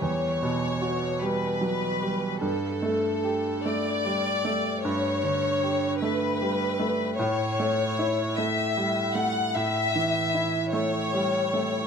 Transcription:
<<
  \new Staff \with { instrumentName = "Violin section" } { \time 6/8 \key g \lydian \tempo 4. = 51 cis''4. b'4. | a'4. d''4. | cis''4. b'4. | cis''4. e''4 fis''8 |
e''4. cis''4. | }
  \new Staff \with { instrumentName = "Grand piano" } { \clef bass \time 6/8 \key g \lydian <e, g>8 b,8 fis'8 g8 fis8 g8 | g,8 a8 g'8 a8 g8 a8 | g,8 d8 g'8 a8 g8 a8 | a,8 a8 e'8 a8 g8 a8 |
a,8 e8 e'8 a8 g8 a8 | }
>>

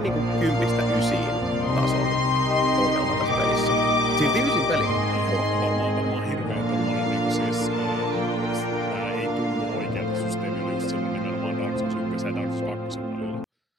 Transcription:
<<
  \new Staff \with { instrumentName = "Violin section" } { \time 4/4 \key bes \major \tempo 4 = 73 f''2 c'''2 | d'''2 c'''4. r8 | f''4. a''8 g''4 f''4 | c''2. r4 | }
  \new Staff \with { instrumentName = "Violin section" } { \time 4/4 \key bes \major << { d''2 ees''2~ | ees''1 | bes'1 | c''2.~ c''8. r16 | } \\ { d'2 g'2~ | g'2 aes'2 | f'1 | f'2.~ f'8. r16 | } >> }
  \new Staff \with { instrumentName = "Harp" } { \time 4/4 \key bes \major <bes, bes f' d'' f''>2 <c g ees' ees''>2 | <bes, g ees' ees''>2 <aes, aes ees' ees''>2 | <bes, f d' bes'>1 | <a, f c' c''>1 | }
  \new Staff \with { instrumentName = "Grand piano" } { \time 4/4 \key bes \major \tuplet 3/2 { bes,,8 bes8 f'8 d''8 f'8 f,8 c,8 g8 ees'8 ees''8 ees'8 g,8 } | \tuplet 3/2 { bes,,8 g8 ees'8 ees''8 ees'8 bes,8 aes,8 aes8 ees'8 ees''8 ees'8 ees8 } | \tuplet 3/2 { bes,8 f8 d'8 bes'8 d'8 bes8 f8 bes8 d'8 bes'8 d'8 bes8 } | \tuplet 3/2 { a,8 f8 c'8 c''8 c'8 a8 a,8 f8 c'8 c''8 c'8 a8 } | }
  \new Staff \with { instrumentName = "Viola section" } { \time 4/4 \key bes \major << { bes2 ees'2~ | ees'2 c'2 | d'1 | c'2.~ c'8. r16 | } \\ { f2 ees2~ | ees1 | d1 | f2.~ f8. r16 | } >> }
  \new Staff \with { instrumentName = "Cello section" } { \clef bass \time 4/4 \key bes \major bes,2 c2 | bes,2 aes,2 | bes,1 | a,2.~ a,8. r16 | }
>>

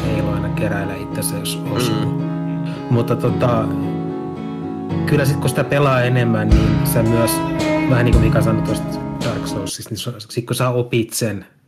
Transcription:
<<
  \new Staff \with { instrumentName = "Cello" } { \time 3/4 \key cis \minor \tempo 4 = 111 r2. | r2. | r2. | r2. |
r4 e'4 dis'8 cis'8 | gis2 r4 | }
  \new Staff \with { instrumentName = "Steel-string acoustic guitar" } { \time 3/4 \key cis \minor <cis e cis' dis' gis'>4 <e cis' dis' gis'>8 <cis' dis' gis'>8 <e cis' dis' gis'>8 <cis' dis' gis'>8 | <cis e cis' dis' gis'>4 <e cis' dis' gis'>4 <e cis' dis' gis'>4 | <fis, cis e a cis' fis'>4 <e a cis' fis'>8 <e a cis' fis'>8 <e a cis' fis'>8 <e a cis' fis'>8 | <fis, cis e a cis' fis'>4 <e a cis' fis'>8 <e a cis' fis'>8 <e a cis' fis'>4 |
<cis e cis' dis' gis'>4 <e cis' dis' gis'>8 <cis' dis' gis'>8 <e cis' dis' gis'>4 | <cis e cis' dis' gis'>4 <e cis' dis' gis'>8 <cis' dis' gis'>8 <e cis' dis' gis'>8 <cis' dis' gis'>8 | }
  \new Staff \with { instrumentName = "Upright bass" } { \clef bass \time 3/4 \key cis \minor r2. | r2. | r2. | r2. |
cis,8 r2 r8 | cis,8 r2 r8 | }
  \new DrumStaff \with { instrumentName = "Drums" } \drummode { \time 3/4 r4 r4 r4 | r4 r4 r4 | r4 r4 r4 | r4 r4 r4 |
<cymc bd>4 hh4 <hh sn>4 | <hh bd>4 hh4 <hh sn>4 | }
>>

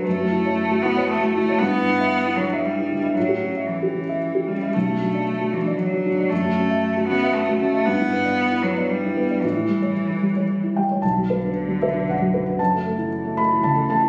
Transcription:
<<
  \new Staff \with { instrumentName = "Felt piano" } { \time 3/4 \key b \minor \tempo 4 = 115 << { r2. | r2. | r2. | r2. |
r2. | r2. | r2 r8 g''8 | a''4. e''8 fis''4 |
a''4. b''8 a''8 a''8 | } \\ { fis,16 fis'16 e'16 cis''8 fis'16 e'16 cis''8 fis'16 e'16 cis''16 | g,16 e'16 d'16 e''8 e'16 d'16 e''8 e'16 d'16 e''16 | a,16 g'16 cis'16 e''8 g'16 cis'16 e''8 g'16 cis'16 e''16 | b,,16 fis'16 d'16 d''8 fis'16 d'16 d''8 fis'16 d'16 d''16 |
fis,16 fis'16 cis'16 e''8 fis'16 cis'16 e''8 fis'16 cis'16 e''16 | g,16 e'16 b16 d''8 e'16 b16 d''8 e'16 b16 d''16 | a,16 e'16 g16 cis''8 e'16 g16 cis''8 e'16 g16 cis''16 | b,,16 fis16 b'16 d'8 fis16 b'16 d'16 fis,16 fis16 b'16 d'16 |
fis,16 a16 a'16 e'8 a16 a'16 e'16 cis16 a16 a'16 e'16 | } >> }
  \new Staff \with { instrumentName = "Cello" } { \clef bass \time 3/4 \key b \minor a4. b8 a8 a8 | b4. fis8 g4 | fis4 e4. g8 | a4. e8 fis4 |
a4. b8 a8 a8 | b4. fis8 g4 | e2~ e8 r8 | d2. |
e2. | }
  \new Staff \with { instrumentName = "Sub bass" } { \clef bass \time 3/4 \key b \minor r2. | r2. | r2. | r2. |
r2. | r2. | r2. | b,,2. |
fis,,2. | }
>>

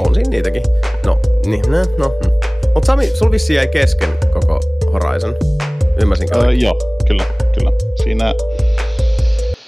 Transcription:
<<
  \new Staff \with { instrumentName = "Kalimba" } { \time 4/4 \key a \minor \tempo 4 = 151 a'8. b'16 d''4. c''8 b'8 r8 | a'8. b'16 d''4. c''4 b'8 | a'8. b'16 d''4. c''8 b'8 r8 | a'8. b'16 d''4. c''4 b'8 |
a'8. b'16 d''4. c''8 b'8 r8 | a'8. b'16 d''4. c''4 b'8 | }
  \new Staff \with { instrumentName = "808-style bass" } { \clef bass \time 4/4 \key a \minor a,,4. a,,4 a,,8 a,,8 a,16 a,,16 | a,,4. a,,4 a,,8 a,,8. e,16 | d,4. d,4 d,8 d,4 | d,8. f,16. d,16. d4 d,8 d,8 f,8 |
a,,4. a,,4 a,,8 a,,8 a,16 a,,16 | a,,4. a,,4 a,,8 a,,8. e,16 | }
  \new DrumStaff \with { instrumentName = "Drums" } \drummode { \time 4/4 <hh bd>8 hh8 hh8 <hh bd>8 <hc hh>16 ss16 <hh bd ss>8 <hh bd>8 hh8 | hh8 hh8 hh8 <hh bd>8 <hc hh>8 <hh bd>8 <hh bd>8 hh8 | <hh bd>8 hh8 hh8 <hh bd>8 <hc hh>16 ss16 <hh bd ss>8 <hh bd>8 hh8 | hh8 hh8 hh8 <hho bd>8 <hc hh>8 <hh bd>8 \tuplet 3/2 { <hh bd>16 r16 r16 hh16 hh16 hh16 } |
<hh bd>8 hh8 hh8 <hh bd>8 <hc hh>16 ss16 <hh bd ss>8 <hh bd>8 hh8 | hh8 hh8 hh8 <hh bd>8 <hc hh>8 <hh bd>8 <hh bd>8 hh8 | }
>>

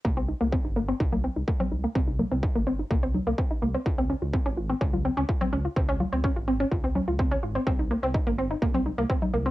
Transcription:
<<
  \new Staff \with { instrumentName = "Synth arpeggio sound" } { \time 4/4 \key c \phrygian \tempo 4 = 126 bes16 c'16 ees'16 bes16 c'16 ees'16 bes16 c'16 ees'16 bes16 c'16 ees'16 bes16 c'16 ees'16 bes16 | c'16 ees'16 bes16 c'16 ees'16 bes16 c'16 ees'16 bes16 c'16 ees'16 bes16 c'16 ees'16 bes16 c'16 | f'16 c'16 des'16 f'16 c'16 des'16 f'16 c'16 des'16 f'16 c'16 des'16 f'16 c'16 des'16 f'16 | c'16 des'16 f'16 c'16 des'16 f'16 c'16 des'16 f'16 c'16 des'16 f'16 c'16 des'16 f'16 c'16 |
c'16 ees'16 bes16 c'16 ees'16 bes16 c'16 ees'16 bes16 c'16 ees'16 bes16 c'16 ees'16 bes16 c'16 | }
  \new Staff \with { instrumentName = "Detuned saw bass" } { \clef bass \time 4/4 \key c \phrygian c,8 r16 c,16 r16 g,,8 r16 c,8 r16 c,16 r8 c,16 r16 | c,8 r16 c,16 r16 g,,8 r16 c,8 r16 c,16 r8 c,16 r16 | des,8 r16 des,16 r16 aes,,8 r16 des,8 r16 des,16 r8 des,16 r16 | des,8 r16 des,16 r16 aes,,8 r16 des,8 r16 des,8 r16 aes,,16 r16 |
c,8 r16 c,16 r16 g,,8 r16 c,8 r16 c,16 r8 c,16 r16 | }
  \new DrumStaff \with { instrumentName = "Drums" } \drummode { \time 4/4 bd4 bd4 bd16 cgl8. bd16 cgl8. | bd8 cgl8 bd4 bd8 cgl8 bd4 | bd4 bd4 bd16 cgl8. bd16 cgl8. | bd8 cgl8 bd4 bd8 cgl8 bd4 |
bd4 bd4 bd16 cgl8. bd16 cgl8. | }
>>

